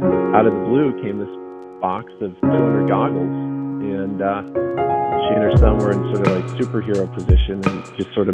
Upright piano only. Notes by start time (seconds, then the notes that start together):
0.02 F#3 C#4
0.07 F4 G#4
0.12 A#4
2.43 C#3 C#4
2.48 D#4 E4
2.53 A#4
2.57 F4
4.55 F4 C#5
4.77 G#4 F5
4.89 G#5
5.12 G#4 F5
5.24 D#5
5.46 F4 C#5
5.52 B2 B3
5.58 C#4 D#4
5.63 G#4